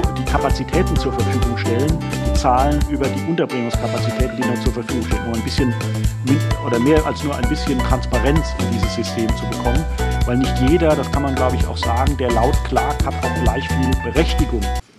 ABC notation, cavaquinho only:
X:1
M:4/4
L:1/16
Q:"Swing 16ths" 1/4=130
K:Ador
V:1 name="Cavaquinho"
z [DGc] [DGc]2 z2 [DGc]2 z2 [DGc] [DGB]2 z [DGc]2 | z [DGA] [DGd]2 z2 [DGc]2 z2 [DGA] [DGA]2 z [DGA]2 | z [EAc] [EAc]2 z2 [EAc]2 z2 [EAB] [EAc]2 z [EAc]2 | z [EAB] [EAc]2 z2 [EAd]2 z2 [EAB] [EAc]2 z [EAc]2 |
z [EFB] [EFB]2 z2 [EFA]2 z2 [EFB] [EFB]2 z [EFd]2 | z [EFB] [EFd]2 z2 [EFB]2 z2 [EFd] [EFB]2 z [EFB]2 | z [EFB] [EFB]2 z2 [EFB]2 z2 [EFA] [EFB]2 z [EFB]2 | z [EFA] [EFB]2 z2 [EFd]2 z2 [EFB] [EFB]2 z [EFB]2 |]